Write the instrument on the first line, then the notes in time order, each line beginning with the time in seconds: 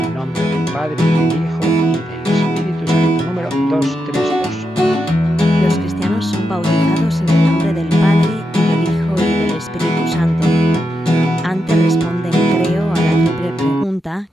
steel-string acoustic guitar
0.04 E2
0.35 E3 G#3 B3 E4
0.52 B3 E4
0.67 B2
0.98 E3 G#3 B3 E4
1.15 B3 E4
1.30 E2
1.62 E3 G#3 B3 E4
1.79 B3 E4
1.94 B2
2.25 E3 G#3 B3 E4
2.42 B3 E4
2.56 E2
2.87 E3 G#3 B3 E4
3.03 B3 E4
3.19 B2
3.51 C#3
3.82 D3
4.14 D3 A3 D4 F#4
4.30 D4 F#4
4.44 A2
4.76 D3 A3 D4 F#4
4.93 D4 F#4
5.07 E2
5.38 E3 G#3 B3 E4
5.70 F#2
6.02 G#2
6.33 A2
6.64 E3 A3 C#4 E4
6.82 C#4 E4
6.96 E2
7.27 E3 A3 C#4 E4
7.45 C#4 E4
7.60 E2
7.91 E3 G#3 B3 E4
8.23 B2
8.54 E3 G#3 B3 E4
8.72 B3 E4
8.86 E2
9.17 E3 G#3 B3 E4
9.49 B2
9.79 E3 G#3 B3 E4
9.97 B3 E4
10.12 E2
10.42 E3 G#3 B3 E4
10.74 B2
11.06 E3 G#3 B3 E4
11.23 B3 E4
11.38 E2
11.69 E3 G#3 B3 E4
11.87 B3 E4
12.01 B2
12.32 E3 G#3 B3 E4
12.49 B3 E4
12.64 E2
12.95 E3 G#3 B3 E4
13.12 B3 E4
13.26 B2
13.58 C#3